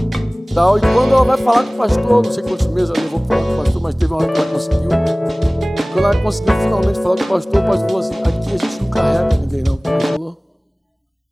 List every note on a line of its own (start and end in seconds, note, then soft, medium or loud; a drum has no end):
0.00 0.11 A1 medium
0.00 0.44 E3 soft
0.00 0.45 A3 medium
0.00 0.45 B3 medium
0.00 0.45 G#4 soft
0.00 0.44 A4 medium
0.12 0.29 G#1 medium
0.12 finger snap medium
0.12 cross-stick loud
0.12 closed hi-hat medium
0.12 shaker medium
0.31 shaker soft
0.48 0.77 G#1 medium
0.48 open hi-hat soft
0.48 shaker soft
0.67 shaker soft
0.83 1.27 A1 loud
0.83 1.78 A3 loud
0.83 1.79 F#4 loud
0.83 1.79 B4 loud
0.83 1.80 C#5 loud
0.83 kick loud
0.83 crash loud
0.83 shaker medium
1.02 shaker medium
1.17 kick medium
1.17 closed hi-hat medium
1.37 muted fingered electric bass stroke soft
1.37 closed hi-hat soft
1.37 shaker soft
1.52 finger snap medium
1.52 snare loud
1.52 closed hi-hat medium
1.52 shaker medium
1.57 clap medium
1.72 shaker medium
1.89 2.05 A1 medium
1.89 3.16 A3 medium
1.89 3.16 F#4 medium
1.89 3.17 B4 medium
1.89 1.97 C5 medium
1.89 kick medium
1.89 closed hi-hat medium
1.98 3.21 C#5 medium
2.08 2.23 A2 loud
2.08 shaker soft
2.24 closed hi-hat medium
2.24 shaker medium
2.43 muted fingered electric bass stroke medium
2.43 snare soft
2.43 shaker medium
2.59 2.89 A1 medium
2.59 kick medium
2.59 closed hi-hat medium
2.59 shaker soft
2.78 closed hi-hat soft
2.78 shaker medium
2.95 finger snap medium
2.95 snare loud
2.95 clap medium
2.95 closed hi-hat medium
2.95 shaker medium
3.14 3.28 B1 medium
3.14 shaker soft
3.30 3.59 F#1 medium
3.30 3.66 A3 medium
3.30 3.66 F#4 medium
3.30 3.66 B4 medium
3.30 3.67 C#5 loud
3.30 open hi-hat soft
3.49 shaker medium
3.65 4.09 E1 loud
3.65 kick loud
3.65 closed hi-hat medium
3.65 shaker medium
3.84 shaker soft
4.00 kick loud
4.00 closed hi-hat medium
4.19 4.82 E3 medium
4.19 4.83 E4 medium
4.19 4.83 A4 medium
4.19 4.27 C#5 medium
4.19 muted fingered electric bass stroke soft
4.19 closed hi-hat soft
4.19 shaker soft
4.29 4.87 D5 loud
4.35 finger snap medium
4.35 snare loud
4.35 closed hi-hat medium
4.35 shaker medium
4.40 clap medium
4.54 shaker medium
4.71 4.87 E1 medium
4.71 kick medium
4.71 closed hi-hat medium
4.90 5.05 E2 loud
4.90 6.16 E3 medium
4.90 6.16 E4 medium
4.90 4.98 G#4 medium
4.90 6.17 E5 medium
4.90 closed hi-hat soft
4.90 shaker soft
4.99 6.20 A4 medium
5.06 closed hi-hat medium
5.06 shaker medium
5.26 muted fingered electric bass stroke soft
5.26 snare soft
5.26 shaker medium
5.42 5.71 E1 medium
5.42 kick medium
5.42 snare soft
5.42 closed hi-hat medium
5.42 shaker soft
5.61 5.79 G#4 medium
5.61 closed hi-hat soft
5.61 shaker medium
5.77 5.96 A4 medium
5.77 finger snap medium
5.77 snare loud
5.77 clap medium
5.77 closed hi-hat medium
5.77 shaker medium
5.97 6.11 F#1 medium
5.97 6.13 C#5 medium
5.97 shaker soft
6.12 6.42 G#1 medium
6.12 6.33 B4 medium
6.12 kick loud
6.12 closed hi-hat medium
6.30 6.66 A4 medium
6.30 closed hi-hat soft
6.30 shaker medium
6.47 6.92 A1 loud
6.47 7.43 A3 loud
6.47 7.44 F#4 loud
6.47 7.44 B4 loud
6.47 7.45 C#5 loud
6.47 kick loud
6.47 closed hi-hat medium
6.47 shaker medium
6.67 shaker soft
6.83 kick medium
6.83 closed hi-hat medium
7.03 muted fingered electric bass stroke soft
7.03 shaker medium
7.17 finger snap medium
7.17 snare loud
7.17 closed hi-hat medium
7.17 shaker medium
7.22 clap medium
7.38 shaker medium
7.54 7.69 A1 medium
7.54 8.81 A3 medium
7.54 8.82 F#4 medium
7.54 8.82 B4 medium
7.54 8.82 E5 medium
7.54 kick medium
7.54 closed hi-hat medium
7.72 7.87 A2 loud
7.72 closed hi-hat soft
7.72 shaker soft
7.89 closed hi-hat medium
7.89 shaker medium
8.08 muted fingered electric bass stroke soft
8.08 snare soft
8.08 shaker medium
8.25 8.54 A1 medium
8.25 kick medium
8.25 snare soft
8.25 closed hi-hat medium
8.25 shaker soft
8.43 snare soft
8.43 closed hi-hat soft
8.43 shaker medium
8.60 finger snap medium
8.60 snare loud
8.60 clap medium
8.60 closed hi-hat medium
8.60 shaker medium
8.79 8.93 B1 medium
8.79 shaker soft
8.95 9.24 F#1 medium
8.95 9.31 A3 loud
8.95 9.31 F#4 medium
8.95 9.32 B4 medium
8.95 9.32 E5 loud
8.95 closed hi-hat medium
9.14 closed hi-hat soft
9.14 shaker soft
9.31 9.74 E1 loud
9.31 kick loud
9.31 closed hi-hat medium
9.31 shaker medium
9.49 shaker medium
9.65 kick medium
9.65 closed hi-hat medium
9.65 shaker medium
9.85 10.17 E3 medium
9.85 10.17 E4 medium
9.85 10.17 A4 medium
9.85 10.17 D5 medium
9.85 muted fingered electric bass stroke soft
9.85 closed hi-hat soft
9.85 shaker medium
10.00 finger snap medium
10.00 snare loud
10.00 closed hi-hat medium
10.00 shaker medium
10.05 clap loud